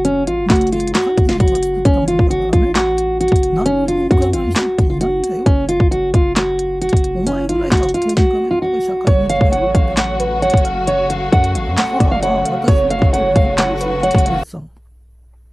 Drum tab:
HH |x-----------x-----------x--x--x--x--x---x---x---x-----------x-----x-----x---x---x---x-----------|x-----------x-----------x-----------x-----------x-----------x-----------x---x---x---x-----------|x-----------x-----------x-----x-----x-----------x-----------x-----------x-----------x-----------|x-----------x-----------x-----------x-----------x-----------x-----------x---x---x---x-----------|
CP |------------------------x-----------------------x-----------------------------------------------|------------------------------------------------x-----------------------------------------------|------------------------------------------------x-----------------------------------------------|------------------------------------------------x-----------------------------------------------|
SD |------------------------o-----------------------o-----------------o-----------------------------|------------------------------------------------o-----------------------------------------------|------------------------------------------------o-----------------------------------------------|------------------------------------------------o-----------------------------------------------|
BD |------------------------o-----------------------------------o-----------o-----------------------|o-----------------o-----------------o-----------------------------------------o-----------------|------------------------o-----------------------------------o-----------------------------------|o-----------------o-----------------o-----------------------------------------o-----------------|

HH |x-----------x-----------x--x--x--x--x---x---x---------------------------------------------------|x-----------x-----------x-----------x-----------x-----------x-----------x---x---x---x-----------|x-----------x-----------x-----x-----x-----------x-----------x-----------x-----------x-----------|x-----------x-----------x-----------x-----------x-----------x-----------x---x---x---x-----------|
CP |------------------------x-----------------------------------------------------------------------|------------------------------------------------x-----------------------------------------------|------------------------------------------------x-----------------------------------------------|------------------------------------------------x-----------------------------------------------|
SD |------------------------o-----------------------o-----------------------------------------------|------------------------------------------------o-----------------------------------------------|------------------------------------------------o-----------------------------------------------|------------------------------------------------o-----------------------------------------------|
BD |------------------------o-----------------------o-----------------------------------------------|o-----------------o-----------------o-----------------------------------------o-----------------|------------------------o-----------------------------------o-----------------------------------|o-----------------o-----------------o-----------------------------------------o-----------------|